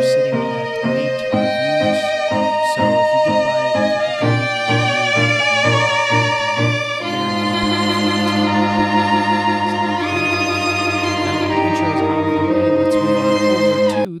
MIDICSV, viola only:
0, 0, Header, 1, 2, 480
1, 0, Start_track
1, 0, Tempo, 981997
1, 648, Time_signature, 6, 3, 24, 8
1, 1596, Tempo, 941915
1, 3996, Tempo, 988468
1, 4476, Tempo, 1063830
1, 4956, Tempo, 1001669
1, 5436, Tempo, 969305
1, 6931, End_track
2, 0, Start_track
2, 0, Title_t, "Viola"
2, 0, Program_c, 0, 41
2, 157, Note_on_c, 0, 58, 46
2, 196, Note_off_c, 0, 58, 0
2, 405, Note_on_c, 0, 58, 47
2, 444, Note_off_c, 0, 58, 0
2, 647, Note_on_c, 0, 60, 56
2, 686, Note_off_c, 0, 60, 0
2, 881, Note_on_c, 0, 60, 50
2, 920, Note_off_c, 0, 60, 0
2, 1126, Note_on_c, 0, 60, 49
2, 1165, Note_off_c, 0, 60, 0
2, 1362, Note_on_c, 0, 60, 57
2, 1401, Note_off_c, 0, 60, 0
2, 1601, Note_on_c, 0, 60, 51
2, 1642, Note_off_c, 0, 60, 0
2, 1838, Note_on_c, 0, 60, 59
2, 1879, Note_off_c, 0, 60, 0
2, 2080, Note_on_c, 0, 62, 62
2, 2121, Note_off_c, 0, 62, 0
2, 2324, Note_on_c, 0, 62, 59
2, 2365, Note_off_c, 0, 62, 0
2, 2562, Note_on_c, 0, 62, 55
2, 2602, Note_off_c, 0, 62, 0
2, 2806, Note_on_c, 0, 62, 61
2, 2847, Note_off_c, 0, 62, 0
2, 3049, Note_on_c, 0, 62, 59
2, 3090, Note_off_c, 0, 62, 0
2, 3286, Note_on_c, 0, 62, 62
2, 3327, Note_off_c, 0, 62, 0
2, 3519, Note_on_c, 0, 62, 71
2, 4940, Note_off_c, 0, 62, 0
2, 4955, Note_on_c, 0, 63, 79
2, 6931, Note_off_c, 0, 63, 0
2, 6931, End_track
0, 0, End_of_file